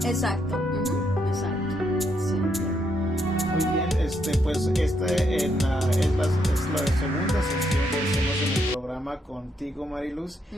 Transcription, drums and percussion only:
0.01 shaker medium
0.86 shaker medium
2.01 shaker medium
2.55 shaker medium
3.18 shaker soft
3.39 shaker medium
3.60 shaker medium
3.91 kick medium
3.91 closed hi-hat medium
4.12 closed hi-hat medium
4.24 closed hi-hat medium
4.24 shaker medium
4.33 kick loud
4.33 closed hi-hat medium
4.54 closed hi-hat medium
4.76 kick medium
4.76 closed hi-hat medium
5.08 closed hi-hat medium
5.18 kick medium
5.18 closed hi-hat medium
5.39 shaker medium
5.60 kick loud
5.60 closed hi-hat medium
5.81 closed hi-hat medium
5.93 closed hi-hat medium
5.93 shaker medium
6.02 kick loud
6.02 closed hi-hat medium
6.23 closed hi-hat medium
6.45 kick medium
6.45 closed hi-hat medium
6.56 shaker soft
6.77 closed hi-hat medium
6.77 shaker medium
6.87 kick medium
6.87 closed hi-hat medium
7.29 kick loud
7.29 closed hi-hat medium
7.50 closed hi-hat medium
7.62 closed hi-hat medium
7.62 shaker medium
7.71 kick loud
7.71 closed hi-hat medium
7.92 closed hi-hat medium
8.14 kick medium
8.14 closed hi-hat medium
8.46 closed hi-hat soft
8.56 kick medium
8.56 closed hi-hat medium

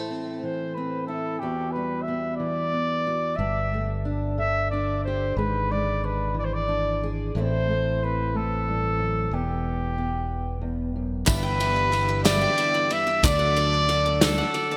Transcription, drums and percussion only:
11.27 kick loud
11.27 clap loud
11.27 ride medium
11.27 tambourine medium
11.60 ride medium
11.60 tambourine soft
11.77 clap soft
11.93 clap soft
11.93 ride medium
11.93 tambourine soft
12.09 clap soft
12.25 snare loud
12.25 clap medium
12.25 ride medium
12.25 tambourine medium
12.58 ride medium
12.58 tambourine soft
12.75 clap soft
12.90 ride medium
13.09 clap soft
13.23 kick loud
13.23 clap loud
13.23 ride medium
13.23 tambourine medium
13.56 ride medium
13.56 tambourine soft
13.74 clap soft
13.89 clap soft
13.89 ride medium
13.89 tambourine soft
14.06 clap soft
14.21 snare loud
14.21 clap medium
14.21 ride medium
14.21 tambourine loud
14.54 ride medium
14.54 tambourine soft
14.72 clap soft

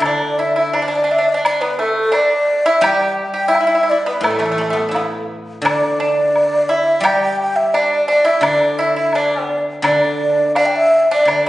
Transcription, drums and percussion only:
0.02 high woodblock medium
0.75 high woodblock soft
1.45 high woodblock medium
2.13 high woodblock soft
2.84 high woodblock medium
3.54 high woodblock soft
4.24 high woodblock medium
4.94 high woodblock soft
4.94 low woodblock soft
5.66 high woodblock medium
6.36 high woodblock soft
7.05 high woodblock medium
7.74 high woodblock soft
8.43 high woodblock medium
9.13 high woodblock soft
9.84 high woodblock medium
10.55 high woodblock soft
10.55 low woodblock soft
11.28 high woodblock medium

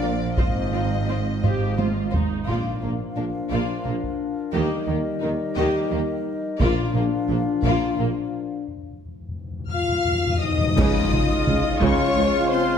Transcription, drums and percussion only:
0.38 taiko medium
1.44 taiko low-mid medium
1.79 taiko high medium
2.14 taiko low medium
2.49 taiko soft
4.04 taiko soft
6.60 taiko medium
7.62 taiko medium
10.77 concert bass drum medium
10.77 taiko medium
10.77 crash medium
11.13 taiko mid medium
11.47 taiko mid medium
11.82 taiko medium

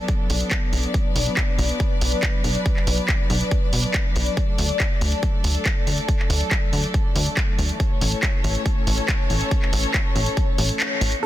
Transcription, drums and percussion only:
0.08 kick loud
0.08 closed hi-hat medium
0.30 open hi-hat loud
0.40 closed hi-hat medium
0.51 kick loud
0.51 clap loud
0.51 closed hi-hat medium
0.73 open hi-hat medium
0.83 closed hi-hat medium
0.94 kick loud
0.94 closed hi-hat medium
1.16 open hi-hat loud
1.26 closed hi-hat medium
1.37 kick loud
1.37 clap loud
1.37 closed hi-hat medium
1.59 open hi-hat loud
1.69 closed hi-hat medium
1.80 kick loud
1.80 closed hi-hat medium
2.01 open hi-hat loud
2.12 closed hi-hat medium
2.23 kick loud
2.23 clap loud
2.23 closed hi-hat medium
2.44 open hi-hat medium
2.55 closed hi-hat medium
2.66 kick loud
2.66 closed hi-hat medium
2.76 clap soft
2.87 open hi-hat loud
2.98 closed hi-hat medium
3.09 kick loud
3.09 clap loud
3.09 closed hi-hat medium
3.30 open hi-hat medium
3.41 closed hi-hat medium
3.51 kick loud
3.51 closed hi-hat medium
3.73 open hi-hat loud
3.84 closed hi-hat medium
3.94 kick loud
3.94 clap loud
3.94 closed hi-hat medium
4.16 open hi-hat medium
4.26 closed hi-hat medium
4.37 kick loud
4.37 closed hi-hat medium
4.58 open hi-hat loud
4.69 closed hi-hat medium
4.80 kick loud
4.80 clap loud
4.80 closed hi-hat medium
5.01 open hi-hat medium
5.12 closed hi-hat medium
5.23 kick loud
5.23 closed hi-hat medium
5.44 open hi-hat loud
5.55 closed hi-hat medium
5.66 kick loud
5.66 clap loud
5.66 closed hi-hat medium
5.87 open hi-hat medium
5.98 closed hi-hat medium
6.08 kick loud
6.08 closed hi-hat medium
6.19 clap soft
6.30 open hi-hat loud
6.41 closed hi-hat medium
6.51 kick loud
6.51 clap loud
6.51 closed hi-hat medium
6.73 open hi-hat medium
6.84 closed hi-hat medium
6.94 kick loud
6.94 closed hi-hat medium
7.16 open hi-hat medium
7.26 closed hi-hat medium
7.37 kick loud
7.37 clap loud
7.37 closed hi-hat medium
7.59 open hi-hat medium
7.69 closed hi-hat medium
7.80 kick loud
7.80 closed hi-hat medium
8.01 open hi-hat loud
8.12 closed hi-hat medium
8.23 kick loud
8.23 clap loud
8.23 closed hi-hat medium
8.44 open hi-hat medium
8.55 closed hi-hat medium
8.66 kick loud
8.66 closed hi-hat medium
8.87 open hi-hat loud
8.98 closed hi-hat medium
9.08 kick loud
9.08 clap loud
9.08 closed hi-hat medium
9.30 open hi-hat medium
9.41 closed hi-hat medium
9.51 kick loud
9.51 closed hi-hat medium
9.62 clap soft
9.73 open hi-hat loud
9.84 closed hi-hat medium
9.94 kick loud
9.94 clap loud
9.94 closed hi-hat medium
10.16 open hi-hat medium
10.26 closed hi-hat medium
10.37 kick loud
10.37 closed hi-hat medium
10.58 open hi-hat loud
10.69 closed hi-hat medium
10.80 clap loud
10.80 closed hi-hat medium
11.01 open hi-hat medium
11.12 closed hi-hat medium

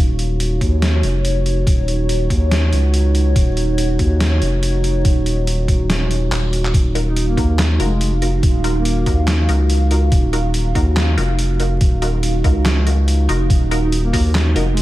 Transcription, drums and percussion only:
0.19 closed hi-hat soft
0.40 closed hi-hat medium
0.61 kick medium
0.61 closed hi-hat soft
0.82 snare loud
0.82 closed hi-hat medium
1.03 closed hi-hat soft
1.25 closed hi-hat medium
1.46 closed hi-hat soft
1.67 kick loud
1.67 closed hi-hat medium
1.88 closed hi-hat medium
2.09 closed hi-hat medium
2.30 kick medium
2.30 closed hi-hat soft
2.51 snare loud
2.51 closed hi-hat medium
2.73 closed hi-hat medium
2.94 closed hi-hat medium
3.15 closed hi-hat soft
3.36 kick loud
3.36 closed hi-hat medium
3.57 closed hi-hat medium
3.78 closed hi-hat medium
3.99 kick medium
3.99 closed hi-hat medium
4.20 snare loud
4.20 closed hi-hat medium
4.42 closed hi-hat medium
4.63 closed hi-hat medium
4.84 closed hi-hat medium
5.05 kick loud
5.05 closed hi-hat medium
5.26 closed hi-hat medium
5.47 closed hi-hat medium
5.68 kick medium
5.68 closed hi-hat medium
5.90 snare loud
5.90 closed hi-hat medium
6.11 closed hi-hat medium
6.32 clap loud
6.32 closed hi-hat medium
6.53 closed hi-hat medium
6.65 clap medium
6.74 kick loud
6.74 closed hi-hat medium
6.95 closed hi-hat medium
7.16 closed hi-hat medium
7.37 kick medium
7.37 closed hi-hat medium
7.59 snare loud
7.59 clap medium
7.59 closed hi-hat medium
7.80 closed hi-hat medium
8.01 closed hi-hat medium
8.22 closed hi-hat medium
8.43 kick loud
8.43 closed hi-hat medium
8.64 closed hi-hat medium
8.85 closed hi-hat medium
9.06 kick medium
9.06 closed hi-hat medium
9.27 snare loud
9.27 clap medium
9.27 closed hi-hat medium
9.49 closed hi-hat medium
9.70 closed hi-hat medium
9.91 closed hi-hat medium
10.12 kick loud
10.12 closed hi-hat medium
10.33 closed hi-hat soft
10.54 closed hi-hat medium
10.75 kick medium
10.75 closed hi-hat soft
10.96 snare loud
10.96 clap medium
10.96 closed hi-hat medium
11.18 closed hi-hat soft
11.39 closed hi-hat medium
11.60 closed hi-hat soft
11.81 kick loud
11.81 closed hi-hat medium
12.02 closed hi-hat soft
12.23 closed hi-hat medium
12.44 kick medium
12.44 closed hi-hat soft
12.65 snare loud
12.65 clap medium
12.65 closed hi-hat medium
12.87 closed hi-hat medium
13.08 closed hi-hat medium
13.29 closed hi-hat soft
13.50 kick loud
13.50 closed hi-hat medium
13.71 closed hi-hat medium
13.92 closed hi-hat medium
14.13 kick medium
14.13 open hi-hat medium
14.35 snare loud
14.35 clap medium
14.35 closed hi-hat medium
14.56 closed hi-hat soft
14.77 closed hi-hat medium

